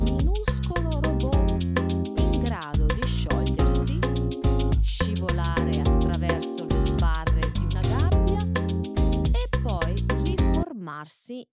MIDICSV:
0, 0, Header, 1, 4, 480
1, 0, Start_track
1, 0, Key_signature, -4, "minor"
1, 0, Tempo, 566038
1, 1124, Time_signature, 4, 2, 24, 8
1, 9014, End_track
2, 0, Start_track
2, 0, Title_t, "Tine electric piano"
2, 0, Program_c, 0, 4
2, 0, Note_on_c, 0, 56, 81
2, 0, Note_on_c, 0, 60, 73
2, 0, Note_on_c, 0, 63, 71
2, 0, Note_on_c, 0, 67, 82
2, 146, Note_off_c, 0, 56, 0
2, 147, Note_off_c, 0, 60, 0
2, 148, Note_off_c, 0, 63, 0
2, 149, Note_off_c, 0, 67, 0
2, 882, Note_on_c, 0, 56, 74
2, 884, Note_on_c, 0, 60, 69
2, 886, Note_on_c, 0, 63, 71
2, 888, Note_on_c, 0, 67, 83
2, 1069, Note_off_c, 0, 56, 0
2, 1070, Note_off_c, 0, 60, 0
2, 1071, Note_off_c, 0, 63, 0
2, 1072, Note_off_c, 0, 67, 0
2, 1123, Note_on_c, 0, 56, 93
2, 1124, Note_on_c, 0, 60, 86
2, 1126, Note_on_c, 0, 63, 85
2, 1128, Note_on_c, 0, 67, 100
2, 1310, Note_off_c, 0, 56, 0
2, 1310, Note_off_c, 0, 60, 0
2, 1312, Note_off_c, 0, 63, 0
2, 1312, Note_off_c, 0, 67, 0
2, 1495, Note_on_c, 0, 56, 76
2, 1496, Note_on_c, 0, 60, 66
2, 1498, Note_on_c, 0, 63, 70
2, 1500, Note_on_c, 0, 67, 89
2, 1818, Note_off_c, 0, 56, 0
2, 1819, Note_off_c, 0, 60, 0
2, 1820, Note_off_c, 0, 63, 0
2, 1820, Note_off_c, 0, 67, 0
2, 1842, Note_on_c, 0, 56, 76
2, 1844, Note_on_c, 0, 60, 72
2, 1846, Note_on_c, 0, 63, 72
2, 1847, Note_on_c, 0, 67, 89
2, 2066, Note_off_c, 0, 56, 0
2, 2067, Note_off_c, 0, 60, 0
2, 2068, Note_off_c, 0, 63, 0
2, 2069, Note_off_c, 0, 67, 0
2, 2803, Note_on_c, 0, 56, 73
2, 2804, Note_on_c, 0, 60, 71
2, 2806, Note_on_c, 0, 63, 69
2, 2808, Note_on_c, 0, 67, 83
2, 2990, Note_off_c, 0, 56, 0
2, 2990, Note_off_c, 0, 60, 0
2, 2991, Note_off_c, 0, 63, 0
2, 2992, Note_off_c, 0, 67, 0
2, 3042, Note_on_c, 0, 60, 98
2, 3044, Note_on_c, 0, 61, 89
2, 3046, Note_on_c, 0, 65, 88
2, 3048, Note_on_c, 0, 68, 107
2, 3229, Note_off_c, 0, 60, 0
2, 3230, Note_off_c, 0, 61, 0
2, 3231, Note_off_c, 0, 65, 0
2, 3232, Note_off_c, 0, 68, 0
2, 3415, Note_on_c, 0, 60, 77
2, 3416, Note_on_c, 0, 61, 70
2, 3418, Note_on_c, 0, 65, 70
2, 3420, Note_on_c, 0, 68, 83
2, 3738, Note_off_c, 0, 60, 0
2, 3739, Note_off_c, 0, 61, 0
2, 3739, Note_off_c, 0, 65, 0
2, 3740, Note_off_c, 0, 68, 0
2, 3762, Note_on_c, 0, 60, 78
2, 3764, Note_on_c, 0, 61, 74
2, 3766, Note_on_c, 0, 65, 74
2, 3767, Note_on_c, 0, 68, 85
2, 3986, Note_off_c, 0, 60, 0
2, 3987, Note_off_c, 0, 61, 0
2, 3988, Note_off_c, 0, 65, 0
2, 3989, Note_off_c, 0, 68, 0
2, 4723, Note_on_c, 0, 58, 77
2, 4725, Note_on_c, 0, 61, 69
2, 4727, Note_on_c, 0, 65, 70
2, 4728, Note_on_c, 0, 67, 88
2, 4910, Note_off_c, 0, 58, 0
2, 4911, Note_off_c, 0, 61, 0
2, 4912, Note_off_c, 0, 65, 0
2, 4912, Note_off_c, 0, 67, 0
2, 4964, Note_on_c, 0, 58, 96
2, 4965, Note_on_c, 0, 61, 84
2, 4967, Note_on_c, 0, 65, 92
2, 4969, Note_on_c, 0, 67, 107
2, 5150, Note_off_c, 0, 58, 0
2, 5151, Note_off_c, 0, 61, 0
2, 5152, Note_off_c, 0, 65, 0
2, 5153, Note_off_c, 0, 67, 0
2, 5336, Note_on_c, 0, 58, 74
2, 5338, Note_on_c, 0, 61, 72
2, 5339, Note_on_c, 0, 65, 70
2, 5341, Note_on_c, 0, 67, 85
2, 5659, Note_off_c, 0, 58, 0
2, 5659, Note_off_c, 0, 61, 0
2, 5660, Note_off_c, 0, 65, 0
2, 5661, Note_off_c, 0, 67, 0
2, 5683, Note_on_c, 0, 58, 80
2, 5685, Note_on_c, 0, 61, 74
2, 5687, Note_on_c, 0, 65, 74
2, 5689, Note_on_c, 0, 67, 91
2, 5907, Note_off_c, 0, 58, 0
2, 5908, Note_off_c, 0, 61, 0
2, 5909, Note_off_c, 0, 65, 0
2, 5909, Note_off_c, 0, 67, 0
2, 6642, Note_on_c, 0, 58, 75
2, 6644, Note_on_c, 0, 61, 66
2, 6645, Note_on_c, 0, 65, 67
2, 6647, Note_on_c, 0, 67, 80
2, 6829, Note_off_c, 0, 58, 0
2, 6830, Note_off_c, 0, 61, 0
2, 6831, Note_off_c, 0, 65, 0
2, 6832, Note_off_c, 0, 67, 0
2, 6882, Note_on_c, 0, 56, 96
2, 6884, Note_on_c, 0, 60, 89
2, 6886, Note_on_c, 0, 63, 88
2, 6888, Note_on_c, 0, 67, 105
2, 7070, Note_off_c, 0, 56, 0
2, 7071, Note_off_c, 0, 60, 0
2, 7071, Note_off_c, 0, 63, 0
2, 7072, Note_off_c, 0, 67, 0
2, 7254, Note_on_c, 0, 56, 74
2, 7255, Note_on_c, 0, 60, 70
2, 7257, Note_on_c, 0, 63, 69
2, 7259, Note_on_c, 0, 67, 82
2, 7577, Note_off_c, 0, 56, 0
2, 7578, Note_off_c, 0, 60, 0
2, 7579, Note_off_c, 0, 63, 0
2, 7580, Note_off_c, 0, 67, 0
2, 7602, Note_on_c, 0, 56, 76
2, 7604, Note_on_c, 0, 60, 73
2, 7605, Note_on_c, 0, 63, 72
2, 7607, Note_on_c, 0, 67, 83
2, 7826, Note_off_c, 0, 56, 0
2, 7827, Note_off_c, 0, 60, 0
2, 7828, Note_off_c, 0, 63, 0
2, 7829, Note_off_c, 0, 67, 0
2, 8563, Note_on_c, 0, 56, 76
2, 8564, Note_on_c, 0, 60, 69
2, 8566, Note_on_c, 0, 63, 71
2, 8568, Note_on_c, 0, 67, 83
2, 8750, Note_off_c, 0, 56, 0
2, 8750, Note_off_c, 0, 60, 0
2, 8751, Note_off_c, 0, 63, 0
2, 8752, Note_off_c, 0, 67, 0
2, 8802, Note_on_c, 0, 56, 93
2, 8804, Note_on_c, 0, 60, 90
2, 8806, Note_on_c, 0, 63, 88
2, 8807, Note_on_c, 0, 67, 106
2, 8990, Note_off_c, 0, 56, 0
2, 8990, Note_off_c, 0, 60, 0
2, 8991, Note_off_c, 0, 63, 0
2, 8992, Note_off_c, 0, 67, 0
2, 9014, End_track
3, 0, Start_track
3, 0, Title_t, "Fingered electric bass"
3, 0, Program_c, 1, 33
3, 0, Note_on_c, 1, 39, 91
3, 210, Note_off_c, 1, 39, 0
3, 405, Note_on_c, 1, 36, 93
3, 588, Note_off_c, 1, 36, 0
3, 645, Note_on_c, 1, 34, 94
3, 886, Note_off_c, 1, 34, 0
3, 886, Note_on_c, 1, 36, 93
3, 1068, Note_off_c, 1, 36, 0
3, 1125, Note_on_c, 1, 41, 105
3, 1706, Note_off_c, 1, 41, 0
3, 1848, Note_on_c, 1, 39, 94
3, 2130, Note_off_c, 1, 39, 0
3, 2325, Note_on_c, 1, 36, 98
3, 2508, Note_off_c, 1, 36, 0
3, 2565, Note_on_c, 1, 34, 99
3, 2748, Note_off_c, 1, 34, 0
3, 2804, Note_on_c, 1, 36, 95
3, 2988, Note_off_c, 1, 36, 0
3, 3045, Note_on_c, 1, 34, 116
3, 3626, Note_off_c, 1, 34, 0
3, 3768, Note_on_c, 1, 32, 94
3, 4050, Note_off_c, 1, 32, 0
3, 4245, Note_on_c, 1, 41, 101
3, 4428, Note_off_c, 1, 41, 0
3, 4485, Note_on_c, 1, 37, 96
3, 4668, Note_off_c, 1, 37, 0
3, 4725, Note_on_c, 1, 39, 106
3, 5375, Note_off_c, 1, 39, 0
3, 5687, Note_on_c, 1, 37, 96
3, 5970, Note_off_c, 1, 37, 0
3, 6164, Note_on_c, 1, 34, 96
3, 6347, Note_off_c, 1, 34, 0
3, 6405, Note_on_c, 1, 31, 93
3, 6645, Note_off_c, 1, 31, 0
3, 6645, Note_on_c, 1, 29, 91
3, 6828, Note_off_c, 1, 29, 0
3, 6884, Note_on_c, 1, 41, 107
3, 7466, Note_off_c, 1, 41, 0
3, 7607, Note_on_c, 1, 39, 91
3, 7890, Note_off_c, 1, 39, 0
3, 8085, Note_on_c, 1, 36, 98
3, 8268, Note_off_c, 1, 36, 0
3, 8325, Note_on_c, 1, 34, 92
3, 8565, Note_off_c, 1, 34, 0
3, 8565, Note_on_c, 1, 36, 93
3, 8748, Note_off_c, 1, 36, 0
3, 8804, Note_on_c, 1, 41, 109
3, 9014, Note_off_c, 1, 41, 0
3, 9014, End_track
4, 0, Start_track
4, 0, Title_t, "Drums"
4, 57, Note_on_c, 9, 82, 87
4, 142, Note_off_c, 9, 82, 0
4, 164, Note_on_c, 9, 36, 97
4, 166, Note_on_c, 9, 82, 66
4, 249, Note_off_c, 9, 36, 0
4, 251, Note_off_c, 9, 82, 0
4, 297, Note_on_c, 9, 82, 59
4, 382, Note_off_c, 9, 82, 0
4, 404, Note_on_c, 9, 37, 93
4, 404, Note_on_c, 9, 82, 56
4, 489, Note_off_c, 9, 37, 0
4, 489, Note_off_c, 9, 82, 0
4, 536, Note_on_c, 9, 82, 87
4, 621, Note_off_c, 9, 82, 0
4, 645, Note_on_c, 9, 37, 93
4, 646, Note_on_c, 9, 82, 78
4, 729, Note_off_c, 9, 37, 0
4, 731, Note_off_c, 9, 82, 0
4, 776, Note_on_c, 9, 82, 59
4, 861, Note_off_c, 9, 82, 0
4, 882, Note_on_c, 9, 37, 94
4, 886, Note_on_c, 9, 82, 57
4, 967, Note_off_c, 9, 37, 0
4, 970, Note_off_c, 9, 82, 0
4, 1018, Note_on_c, 9, 82, 96
4, 1103, Note_off_c, 9, 82, 0
4, 1125, Note_on_c, 9, 36, 114
4, 1125, Note_on_c, 9, 82, 73
4, 1210, Note_off_c, 9, 36, 0
4, 1210, Note_off_c, 9, 82, 0
4, 1256, Note_on_c, 9, 82, 58
4, 1341, Note_off_c, 9, 82, 0
4, 1362, Note_on_c, 9, 82, 61
4, 1447, Note_off_c, 9, 82, 0
4, 1497, Note_on_c, 9, 37, 118
4, 1497, Note_on_c, 9, 82, 100
4, 1582, Note_off_c, 9, 37, 0
4, 1582, Note_off_c, 9, 82, 0
4, 1607, Note_on_c, 9, 82, 76
4, 1692, Note_off_c, 9, 82, 0
4, 1738, Note_on_c, 9, 82, 53
4, 1823, Note_off_c, 9, 82, 0
4, 1844, Note_on_c, 9, 46, 61
4, 1844, Note_on_c, 9, 82, 44
4, 1848, Note_on_c, 9, 36, 88
4, 1929, Note_off_c, 9, 46, 0
4, 1929, Note_off_c, 9, 82, 0
4, 1932, Note_off_c, 9, 36, 0
4, 1977, Note_on_c, 9, 82, 89
4, 2062, Note_off_c, 9, 82, 0
4, 2086, Note_on_c, 9, 82, 66
4, 2171, Note_off_c, 9, 82, 0
4, 2218, Note_on_c, 9, 82, 60
4, 2303, Note_off_c, 9, 82, 0
4, 2324, Note_on_c, 9, 36, 103
4, 2325, Note_on_c, 9, 82, 57
4, 2409, Note_off_c, 9, 36, 0
4, 2410, Note_off_c, 9, 82, 0
4, 2456, Note_on_c, 9, 82, 90
4, 2459, Note_on_c, 9, 37, 99
4, 2541, Note_off_c, 9, 82, 0
4, 2543, Note_off_c, 9, 37, 0
4, 2564, Note_on_c, 9, 37, 94
4, 2566, Note_on_c, 9, 82, 75
4, 2649, Note_off_c, 9, 37, 0
4, 2651, Note_off_c, 9, 82, 0
4, 2696, Note_on_c, 9, 82, 58
4, 2781, Note_off_c, 9, 82, 0
4, 2802, Note_on_c, 9, 37, 93
4, 2806, Note_on_c, 9, 82, 56
4, 2887, Note_off_c, 9, 37, 0
4, 2891, Note_off_c, 9, 82, 0
4, 2938, Note_on_c, 9, 82, 98
4, 3023, Note_off_c, 9, 82, 0
4, 3045, Note_on_c, 9, 36, 118
4, 3045, Note_on_c, 9, 82, 80
4, 3130, Note_off_c, 9, 36, 0
4, 3130, Note_off_c, 9, 82, 0
4, 3176, Note_on_c, 9, 82, 57
4, 3261, Note_off_c, 9, 82, 0
4, 3282, Note_on_c, 9, 82, 57
4, 3367, Note_off_c, 9, 82, 0
4, 3416, Note_on_c, 9, 82, 99
4, 3417, Note_on_c, 9, 37, 118
4, 3501, Note_off_c, 9, 82, 0
4, 3502, Note_off_c, 9, 37, 0
4, 3527, Note_on_c, 9, 82, 75
4, 3612, Note_off_c, 9, 82, 0
4, 3658, Note_on_c, 9, 82, 51
4, 3743, Note_off_c, 9, 82, 0
4, 3764, Note_on_c, 9, 46, 59
4, 3764, Note_on_c, 9, 82, 45
4, 3768, Note_on_c, 9, 36, 94
4, 3849, Note_off_c, 9, 46, 0
4, 3849, Note_off_c, 9, 82, 0
4, 3852, Note_off_c, 9, 36, 0
4, 3897, Note_on_c, 9, 82, 89
4, 3982, Note_off_c, 9, 82, 0
4, 4004, Note_on_c, 9, 36, 105
4, 4006, Note_on_c, 9, 82, 62
4, 4089, Note_off_c, 9, 36, 0
4, 4091, Note_off_c, 9, 82, 0
4, 4137, Note_on_c, 9, 82, 60
4, 4222, Note_off_c, 9, 82, 0
4, 4244, Note_on_c, 9, 37, 96
4, 4244, Note_on_c, 9, 82, 58
4, 4329, Note_off_c, 9, 37, 0
4, 4329, Note_off_c, 9, 82, 0
4, 4375, Note_on_c, 9, 82, 93
4, 4460, Note_off_c, 9, 82, 0
4, 4484, Note_on_c, 9, 37, 98
4, 4485, Note_on_c, 9, 82, 77
4, 4568, Note_off_c, 9, 37, 0
4, 4570, Note_off_c, 9, 82, 0
4, 4615, Note_on_c, 9, 82, 56
4, 4700, Note_off_c, 9, 82, 0
4, 4722, Note_on_c, 9, 37, 97
4, 4725, Note_on_c, 9, 82, 57
4, 4807, Note_off_c, 9, 37, 0
4, 4810, Note_off_c, 9, 82, 0
4, 4858, Note_on_c, 9, 82, 96
4, 4943, Note_off_c, 9, 82, 0
4, 4964, Note_on_c, 9, 82, 75
4, 4965, Note_on_c, 9, 36, 118
4, 5049, Note_off_c, 9, 82, 0
4, 5050, Note_off_c, 9, 36, 0
4, 5096, Note_on_c, 9, 82, 57
4, 5181, Note_off_c, 9, 82, 0
4, 5203, Note_on_c, 9, 82, 59
4, 5287, Note_off_c, 9, 82, 0
4, 5337, Note_on_c, 9, 37, 119
4, 5337, Note_on_c, 9, 82, 95
4, 5422, Note_off_c, 9, 37, 0
4, 5422, Note_off_c, 9, 82, 0
4, 5447, Note_on_c, 9, 82, 76
4, 5532, Note_off_c, 9, 82, 0
4, 5578, Note_on_c, 9, 82, 54
4, 5663, Note_off_c, 9, 82, 0
4, 5684, Note_on_c, 9, 46, 57
4, 5684, Note_on_c, 9, 82, 43
4, 5687, Note_on_c, 9, 36, 93
4, 5769, Note_off_c, 9, 46, 0
4, 5769, Note_off_c, 9, 82, 0
4, 5772, Note_off_c, 9, 36, 0
4, 5817, Note_on_c, 9, 82, 87
4, 5902, Note_off_c, 9, 82, 0
4, 5924, Note_on_c, 9, 36, 96
4, 5926, Note_on_c, 9, 82, 66
4, 6008, Note_off_c, 9, 36, 0
4, 6011, Note_off_c, 9, 82, 0
4, 6057, Note_on_c, 9, 82, 56
4, 6142, Note_off_c, 9, 82, 0
4, 6164, Note_on_c, 9, 36, 98
4, 6164, Note_on_c, 9, 37, 95
4, 6164, Note_on_c, 9, 82, 58
4, 6249, Note_off_c, 9, 36, 0
4, 6249, Note_off_c, 9, 37, 0
4, 6249, Note_off_c, 9, 82, 0
4, 6295, Note_on_c, 9, 82, 85
4, 6298, Note_on_c, 9, 37, 99
4, 6380, Note_off_c, 9, 82, 0
4, 6383, Note_off_c, 9, 37, 0
4, 6404, Note_on_c, 9, 48, 62
4, 6405, Note_on_c, 9, 82, 80
4, 6489, Note_off_c, 9, 48, 0
4, 6490, Note_off_c, 9, 82, 0
4, 6535, Note_on_c, 9, 82, 57
4, 6620, Note_off_c, 9, 82, 0
4, 6645, Note_on_c, 9, 45, 99
4, 6645, Note_on_c, 9, 46, 80
4, 6645, Note_on_c, 9, 82, 57
4, 6729, Note_off_c, 9, 45, 0
4, 6730, Note_off_c, 9, 46, 0
4, 6730, Note_off_c, 9, 82, 0
4, 6777, Note_on_c, 9, 43, 93
4, 6778, Note_on_c, 9, 82, 97
4, 6861, Note_off_c, 9, 43, 0
4, 6863, Note_off_c, 9, 82, 0
4, 6884, Note_on_c, 9, 36, 117
4, 6885, Note_on_c, 9, 82, 78
4, 6969, Note_off_c, 9, 36, 0
4, 6969, Note_off_c, 9, 82, 0
4, 7016, Note_on_c, 9, 82, 60
4, 7101, Note_off_c, 9, 82, 0
4, 7122, Note_on_c, 9, 82, 61
4, 7207, Note_off_c, 9, 82, 0
4, 7257, Note_on_c, 9, 37, 115
4, 7257, Note_on_c, 9, 82, 99
4, 7341, Note_off_c, 9, 82, 0
4, 7342, Note_off_c, 9, 37, 0
4, 7366, Note_on_c, 9, 82, 73
4, 7451, Note_off_c, 9, 82, 0
4, 7497, Note_on_c, 9, 82, 55
4, 7582, Note_off_c, 9, 82, 0
4, 7604, Note_on_c, 9, 46, 63
4, 7604, Note_on_c, 9, 82, 44
4, 7607, Note_on_c, 9, 36, 96
4, 7688, Note_off_c, 9, 46, 0
4, 7688, Note_off_c, 9, 82, 0
4, 7692, Note_off_c, 9, 36, 0
4, 7737, Note_on_c, 9, 82, 89
4, 7822, Note_off_c, 9, 82, 0
4, 7843, Note_on_c, 9, 36, 97
4, 7846, Note_on_c, 9, 82, 64
4, 7928, Note_off_c, 9, 36, 0
4, 7931, Note_off_c, 9, 82, 0
4, 7977, Note_on_c, 9, 82, 61
4, 8062, Note_off_c, 9, 82, 0
4, 8084, Note_on_c, 9, 37, 92
4, 8084, Note_on_c, 9, 82, 57
4, 8169, Note_off_c, 9, 37, 0
4, 8169, Note_off_c, 9, 82, 0
4, 8216, Note_on_c, 9, 82, 93
4, 8300, Note_off_c, 9, 82, 0
4, 8324, Note_on_c, 9, 37, 96
4, 8325, Note_on_c, 9, 82, 80
4, 8409, Note_off_c, 9, 37, 0
4, 8410, Note_off_c, 9, 82, 0
4, 8456, Note_on_c, 9, 82, 58
4, 8541, Note_off_c, 9, 82, 0
4, 8562, Note_on_c, 9, 37, 96
4, 8565, Note_on_c, 9, 82, 58
4, 8646, Note_off_c, 9, 37, 0
4, 8650, Note_off_c, 9, 82, 0
4, 8698, Note_on_c, 9, 82, 94
4, 8782, Note_off_c, 9, 82, 0
4, 8804, Note_on_c, 9, 82, 77
4, 8805, Note_on_c, 9, 36, 115
4, 8889, Note_off_c, 9, 36, 0
4, 8889, Note_off_c, 9, 82, 0
4, 8936, Note_on_c, 9, 82, 56
4, 9014, Note_off_c, 9, 82, 0
4, 9014, End_track
0, 0, End_of_file